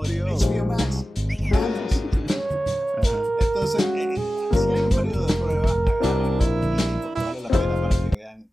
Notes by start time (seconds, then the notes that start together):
Already playing: G1 G#3 D#4 F4 G4 C5
0.04 closed hi-hat
0.40 A#1 G#3 D#4 F4 G4 C5, kick, closed hi-hat
0.78 C2, snare, closed hi-hat
1.16 G#1, closed hi-hat
1.38 G1
1.51 G#3 C#4 F4 F#4, kick, crash, shaker
1.56 A4
1.62 A#4
1.75 shaker
1.91 kick, closed hi-hat, shaker
2.13 kick, shaker
2.28 C#5, snare, closed hi-hat, shaker
2.51 high conga, shaker
2.66 closed hi-hat, high conga, low conga, shaker
2.87 shaker
3.02 A#4, kick, closed hi-hat, shaker
3.24 shaker
3.41 kick, closed hi-hat, shaker
3.62 high conga, shaker
3.77 G#3 C#4 F#4 G#4 F5, snare, closed hi-hat, shaker
4.01 shaker
4.15 G#4, open hi-hat, low conga, shaker
4.38 shaker
4.51 G1 A#3 C#4 F4, kick, closed hi-hat, shaker
4.55 G4 A#4
4.75 snare, shaker
4.91 C5, kick, closed hi-hat, shaker
5.05 A4
5.13 F1 A#4, shaker
5.28 snare, closed hi-hat, shaker
5.51 high conga, shaker
5.64 kick, closed hi-hat, high conga, low conga, shaker
5.87 kick, shaker
6.00 C2 C4 D4 E4, closed hi-hat, shaker
6.04 G4 A#4
6.24 shaker
6.40 A#1 E4, kick, closed hi-hat, shaker
6.63 high conga, shaker
6.78 snare, closed hi-hat, shaker
7.02 shaker
7.15 E4, open hi-hat, low conga, shaker
7.38 shaker
7.50 F1 C4 D#4 F4, kick, closed hi-hat, shaker
7.54 G#4 C5
7.76 shaker
7.91 kick, closed hi-hat, shaker